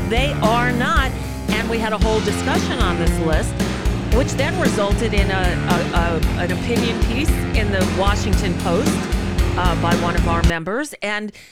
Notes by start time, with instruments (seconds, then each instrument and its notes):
0.17 picked electric bass D2, kick, open hi-hat
0.43 snare, open hi-hat
0.70 open hi-hat
0.96 picked electric bass C2, kick, open hi-hat
1.23 open hi-hat
1.48 snare, open hi-hat
1.75 open hi-hat
2.01 picked electric bass F2, kick, crash
2.15 snare
2.28 picked electric bass F2, ride
2.42 snare
2.55 snare, ride
2.80 picked electric bass F2, kick, ride
3.06 picked electric bass F3, kick, ride
3.32 picked electric bass B1, kick, ride
3.60 snare, ride
3.85 picked electric bass A#1, kick, ride
4.11 picked electric bass A#1, kick, ride
4.25 snare
4.38 ride
4.52 snare
4.65 snare, ride
4.90 picked electric bass A#1, kick, ride
5.17 picked electric bass A#1, kick, ride
5.44 picked electric bass D2, kick, ride
5.70 snare, ride
5.96 picked electric bass F1, kick, ride
6.22 picked electric bass F1, kick, ride
6.48 picked electric bass F1, ride
6.76 snare, ride
7.02 picked electric bass F1, kick, ride
7.28 picked electric bass F2, kick, ride
7.54 picked electric bass F1, kick, ride
7.81 snare, ride
8.06 picked electric bass F1, kick, ride
8.33 picked electric bass F1, kick, ride
8.60 ride
8.74 snare
8.86 snare, ride
9.12 picked electric bass F1, kick, ride
9.38 picked electric bass F1, kick, ride
9.64 picked electric bass A1, kick, ride
9.91 snare, ride
10.17 picked electric bass F1, kick, ride
10.44 picked electric bass G1, kick, crash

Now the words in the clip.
They are not. And we had a whole discussion on this list which then resulted in a, a, a, an opinion piece in the Washington Post uh, by one of our members, and